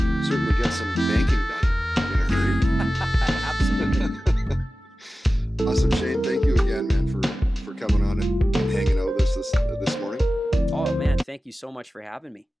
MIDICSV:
0, 0, Header, 1, 5, 480
1, 0, Start_track
1, 0, Tempo, 659341
1, 1906, Time_signature, 4, 2, 24, 8
1, 8186, End_track
2, 0, Start_track
2, 0, Title_t, "Muted trumpet"
2, 0, Program_c, 0, 59
2, 0, Note_on_c, 0, 67, 93
2, 225, Note_on_c, 0, 69, 102
2, 236, Note_off_c, 0, 67, 0
2, 702, Note_off_c, 0, 69, 0
2, 706, Note_on_c, 0, 67, 106
2, 939, Note_on_c, 0, 69, 92
2, 950, Note_off_c, 0, 67, 0
2, 1191, Note_on_c, 0, 70, 93
2, 1202, Note_off_c, 0, 69, 0
2, 1669, Note_off_c, 0, 70, 0
2, 1674, Note_on_c, 0, 68, 85
2, 1924, Note_on_c, 0, 69, 106
2, 1935, Note_off_c, 0, 68, 0
2, 3355, Note_off_c, 0, 69, 0
2, 8186, End_track
3, 0, Start_track
3, 0, Title_t, "Tine electric piano"
3, 0, Program_c, 1, 4
3, 0, Note_on_c, 1, 53, 61
3, 0, Note_on_c, 1, 57, 56
3, 0, Note_on_c, 1, 60, 60
3, 0, Note_on_c, 1, 64, 69
3, 337, Note_off_c, 1, 53, 0
3, 339, Note_off_c, 1, 57, 0
3, 343, Note_off_c, 1, 60, 0
3, 346, Note_off_c, 1, 64, 0
3, 692, Note_on_c, 1, 53, 77
3, 698, Note_on_c, 1, 57, 73
3, 706, Note_on_c, 1, 60, 79
3, 711, Note_on_c, 1, 64, 94
3, 881, Note_off_c, 1, 53, 0
3, 885, Note_off_c, 1, 57, 0
3, 889, Note_off_c, 1, 60, 0
3, 891, Note_off_c, 1, 64, 0
3, 1660, Note_on_c, 1, 54, 60
3, 1664, Note_on_c, 1, 57, 58
3, 1671, Note_on_c, 1, 60, 58
3, 1678, Note_on_c, 1, 64, 68
3, 1896, Note_off_c, 1, 57, 0
3, 1896, Note_on_c, 1, 55, 74
3, 1900, Note_off_c, 1, 60, 0
3, 1904, Note_on_c, 1, 57, 67
3, 1907, Note_off_c, 1, 64, 0
3, 1909, Note_on_c, 1, 60, 65
3, 1916, Note_on_c, 1, 64, 83
3, 1961, Note_off_c, 1, 54, 0
3, 2083, Note_off_c, 1, 55, 0
3, 2088, Note_off_c, 1, 57, 0
3, 2090, Note_off_c, 1, 60, 0
3, 2093, Note_off_c, 1, 64, 0
3, 2619, Note_on_c, 1, 55, 83
3, 2627, Note_on_c, 1, 56, 61
3, 2630, Note_on_c, 1, 60, 72
3, 2633, Note_on_c, 1, 62, 90
3, 2670, Note_on_c, 1, 57, 76
3, 2683, Note_off_c, 1, 56, 0
3, 2978, Note_off_c, 1, 55, 0
3, 2983, Note_off_c, 1, 60, 0
3, 2985, Note_off_c, 1, 62, 0
3, 3003, Note_off_c, 1, 57, 0
3, 4066, Note_on_c, 1, 55, 61
3, 4069, Note_on_c, 1, 60, 52
3, 4074, Note_on_c, 1, 69, 101
3, 4075, Note_on_c, 1, 64, 63
3, 4476, Note_on_c, 1, 70, 92
3, 4482, Note_off_c, 1, 69, 0
3, 4632, Note_on_c, 1, 69, 98
3, 4635, Note_off_c, 1, 70, 0
3, 4778, Note_off_c, 1, 69, 0
3, 4793, Note_on_c, 1, 67, 94
3, 4941, Note_off_c, 1, 64, 0
3, 4950, Note_on_c, 1, 64, 71
3, 4954, Note_off_c, 1, 67, 0
3, 5171, Note_off_c, 1, 64, 0
3, 5717, Note_off_c, 1, 55, 0
3, 5719, Note_off_c, 1, 60, 0
3, 5735, Note_on_c, 1, 55, 60
3, 5741, Note_on_c, 1, 57, 52
3, 5743, Note_on_c, 1, 64, 59
3, 5979, Note_on_c, 1, 65, 87
3, 6121, Note_on_c, 1, 67, 78
3, 6131, Note_off_c, 1, 65, 0
3, 6220, Note_on_c, 1, 69, 96
3, 6224, Note_off_c, 1, 67, 0
3, 6366, Note_on_c, 1, 70, 82
3, 6372, Note_off_c, 1, 69, 0
3, 6431, Note_off_c, 1, 55, 0
3, 6434, Note_off_c, 1, 57, 0
3, 6435, Note_off_c, 1, 64, 0
3, 6607, Note_on_c, 1, 72, 94
3, 6615, Note_off_c, 1, 70, 0
3, 6940, Note_on_c, 1, 74, 95
3, 6955, Note_off_c, 1, 72, 0
3, 7186, Note_on_c, 1, 72, 98
3, 7190, Note_off_c, 1, 74, 0
3, 7425, Note_on_c, 1, 70, 95
3, 7433, Note_off_c, 1, 72, 0
3, 7660, Note_on_c, 1, 53, 58
3, 7664, Note_on_c, 1, 60, 54
3, 7665, Note_on_c, 1, 74, 107
3, 7667, Note_on_c, 1, 64, 61
3, 7673, Note_off_c, 1, 70, 0
3, 7899, Note_on_c, 1, 72, 115
3, 7913, Note_off_c, 1, 74, 0
3, 8186, Note_off_c, 1, 53, 0
3, 8186, Note_off_c, 1, 60, 0
3, 8186, Note_off_c, 1, 64, 0
3, 8186, Note_off_c, 1, 72, 0
3, 8186, End_track
4, 0, Start_track
4, 0, Title_t, "Upright bass"
4, 0, Program_c, 2, 32
4, 0, Note_on_c, 2, 38, 99
4, 330, Note_off_c, 2, 38, 0
4, 367, Note_on_c, 2, 41, 73
4, 796, Note_off_c, 2, 41, 0
4, 846, Note_on_c, 2, 38, 79
4, 933, Note_off_c, 2, 38, 0
4, 1189, Note_on_c, 2, 40, 71
4, 1401, Note_off_c, 2, 40, 0
4, 1430, Note_on_c, 2, 30, 80
4, 1642, Note_off_c, 2, 30, 0
4, 1668, Note_on_c, 2, 30, 89
4, 1881, Note_off_c, 2, 30, 0
4, 1910, Note_on_c, 2, 29, 87
4, 2250, Note_off_c, 2, 29, 0
4, 2289, Note_on_c, 2, 33, 77
4, 2717, Note_off_c, 2, 33, 0
4, 2770, Note_on_c, 2, 31, 78
4, 2856, Note_off_c, 2, 31, 0
4, 3109, Note_on_c, 2, 33, 88
4, 3236, Note_off_c, 2, 33, 0
4, 3251, Note_on_c, 2, 29, 86
4, 3336, Note_off_c, 2, 29, 0
4, 3831, Note_on_c, 2, 33, 89
4, 4171, Note_off_c, 2, 33, 0
4, 4208, Note_on_c, 2, 36, 82
4, 4294, Note_off_c, 2, 36, 0
4, 4311, Note_on_c, 2, 40, 106
4, 4522, Note_off_c, 2, 40, 0
4, 5026, Note_on_c, 2, 36, 85
4, 5240, Note_off_c, 2, 36, 0
4, 5750, Note_on_c, 2, 29, 85
4, 6090, Note_off_c, 2, 29, 0
4, 6125, Note_on_c, 2, 33, 77
4, 6230, Note_off_c, 2, 33, 0
4, 6230, Note_on_c, 2, 36, 97
4, 6442, Note_off_c, 2, 36, 0
4, 6945, Note_on_c, 2, 33, 75
4, 7159, Note_off_c, 2, 33, 0
4, 7669, Note_on_c, 2, 38, 87
4, 8010, Note_off_c, 2, 38, 0
4, 8050, Note_on_c, 2, 41, 88
4, 8136, Note_off_c, 2, 41, 0
4, 8150, Note_on_c, 2, 33, 94
4, 8186, Note_off_c, 2, 33, 0
4, 8186, End_track
5, 0, Start_track
5, 0, Title_t, "Drums"
5, 227, Note_on_c, 9, 42, 65
5, 299, Note_off_c, 9, 42, 0
5, 367, Note_on_c, 9, 36, 88
5, 439, Note_off_c, 9, 36, 0
5, 462, Note_on_c, 9, 42, 92
5, 474, Note_on_c, 9, 38, 100
5, 535, Note_off_c, 9, 42, 0
5, 547, Note_off_c, 9, 38, 0
5, 700, Note_on_c, 9, 42, 81
5, 772, Note_off_c, 9, 42, 0
5, 844, Note_on_c, 9, 36, 85
5, 917, Note_off_c, 9, 36, 0
5, 936, Note_on_c, 9, 36, 94
5, 942, Note_on_c, 9, 42, 92
5, 1009, Note_off_c, 9, 36, 0
5, 1014, Note_off_c, 9, 42, 0
5, 1185, Note_on_c, 9, 42, 67
5, 1187, Note_on_c, 9, 36, 91
5, 1258, Note_off_c, 9, 42, 0
5, 1260, Note_off_c, 9, 36, 0
5, 1428, Note_on_c, 9, 42, 97
5, 1435, Note_on_c, 9, 38, 119
5, 1500, Note_off_c, 9, 42, 0
5, 1508, Note_off_c, 9, 38, 0
5, 1565, Note_on_c, 9, 36, 76
5, 1637, Note_off_c, 9, 36, 0
5, 1666, Note_on_c, 9, 42, 60
5, 1739, Note_off_c, 9, 42, 0
5, 1906, Note_on_c, 9, 42, 87
5, 1910, Note_on_c, 9, 36, 116
5, 1979, Note_off_c, 9, 42, 0
5, 1983, Note_off_c, 9, 36, 0
5, 2148, Note_on_c, 9, 42, 64
5, 2221, Note_off_c, 9, 42, 0
5, 2288, Note_on_c, 9, 36, 91
5, 2361, Note_off_c, 9, 36, 0
5, 2379, Note_on_c, 9, 42, 92
5, 2391, Note_on_c, 9, 38, 95
5, 2452, Note_off_c, 9, 42, 0
5, 2464, Note_off_c, 9, 38, 0
5, 2620, Note_on_c, 9, 46, 55
5, 2626, Note_on_c, 9, 36, 84
5, 2693, Note_off_c, 9, 46, 0
5, 2699, Note_off_c, 9, 36, 0
5, 2858, Note_on_c, 9, 36, 86
5, 2864, Note_on_c, 9, 42, 92
5, 2931, Note_off_c, 9, 36, 0
5, 2937, Note_off_c, 9, 42, 0
5, 3105, Note_on_c, 9, 42, 70
5, 3107, Note_on_c, 9, 36, 84
5, 3178, Note_off_c, 9, 42, 0
5, 3180, Note_off_c, 9, 36, 0
5, 3822, Note_on_c, 9, 42, 94
5, 3829, Note_on_c, 9, 36, 124
5, 3894, Note_off_c, 9, 42, 0
5, 3901, Note_off_c, 9, 36, 0
5, 4067, Note_on_c, 9, 42, 64
5, 4140, Note_off_c, 9, 42, 0
5, 4206, Note_on_c, 9, 36, 92
5, 4279, Note_off_c, 9, 36, 0
5, 4301, Note_on_c, 9, 42, 87
5, 4313, Note_on_c, 9, 38, 106
5, 4374, Note_off_c, 9, 42, 0
5, 4386, Note_off_c, 9, 38, 0
5, 4541, Note_on_c, 9, 42, 73
5, 4614, Note_off_c, 9, 42, 0
5, 4683, Note_on_c, 9, 36, 90
5, 4756, Note_off_c, 9, 36, 0
5, 4776, Note_on_c, 9, 36, 94
5, 4784, Note_on_c, 9, 42, 82
5, 4849, Note_off_c, 9, 36, 0
5, 4857, Note_off_c, 9, 42, 0
5, 5024, Note_on_c, 9, 42, 70
5, 5026, Note_on_c, 9, 36, 88
5, 5097, Note_off_c, 9, 42, 0
5, 5098, Note_off_c, 9, 36, 0
5, 5262, Note_on_c, 9, 42, 105
5, 5270, Note_on_c, 9, 38, 110
5, 5335, Note_off_c, 9, 42, 0
5, 5342, Note_off_c, 9, 38, 0
5, 5403, Note_on_c, 9, 36, 76
5, 5476, Note_off_c, 9, 36, 0
5, 5503, Note_on_c, 9, 42, 66
5, 5576, Note_off_c, 9, 42, 0
5, 5743, Note_on_c, 9, 42, 93
5, 5747, Note_on_c, 9, 36, 110
5, 5816, Note_off_c, 9, 42, 0
5, 5819, Note_off_c, 9, 36, 0
5, 5983, Note_on_c, 9, 42, 65
5, 6056, Note_off_c, 9, 42, 0
5, 6124, Note_on_c, 9, 36, 89
5, 6196, Note_off_c, 9, 36, 0
5, 6214, Note_on_c, 9, 42, 90
5, 6226, Note_on_c, 9, 38, 94
5, 6287, Note_off_c, 9, 42, 0
5, 6299, Note_off_c, 9, 38, 0
5, 6451, Note_on_c, 9, 42, 79
5, 6462, Note_on_c, 9, 36, 84
5, 6524, Note_off_c, 9, 42, 0
5, 6534, Note_off_c, 9, 36, 0
5, 6692, Note_on_c, 9, 42, 87
5, 6693, Note_on_c, 9, 36, 101
5, 6765, Note_off_c, 9, 42, 0
5, 6766, Note_off_c, 9, 36, 0
5, 6941, Note_on_c, 9, 42, 75
5, 6943, Note_on_c, 9, 36, 95
5, 7014, Note_off_c, 9, 42, 0
5, 7016, Note_off_c, 9, 36, 0
5, 7180, Note_on_c, 9, 42, 96
5, 7188, Note_on_c, 9, 38, 111
5, 7253, Note_off_c, 9, 42, 0
5, 7260, Note_off_c, 9, 38, 0
5, 7422, Note_on_c, 9, 42, 64
5, 7428, Note_on_c, 9, 36, 71
5, 7494, Note_off_c, 9, 42, 0
5, 7501, Note_off_c, 9, 36, 0
5, 7664, Note_on_c, 9, 42, 87
5, 7668, Note_on_c, 9, 36, 119
5, 7736, Note_off_c, 9, 42, 0
5, 7740, Note_off_c, 9, 36, 0
5, 7906, Note_on_c, 9, 42, 64
5, 7979, Note_off_c, 9, 42, 0
5, 8048, Note_on_c, 9, 36, 91
5, 8120, Note_off_c, 9, 36, 0
5, 8142, Note_on_c, 9, 42, 88
5, 8154, Note_on_c, 9, 38, 92
5, 8186, Note_off_c, 9, 38, 0
5, 8186, Note_off_c, 9, 42, 0
5, 8186, End_track
0, 0, End_of_file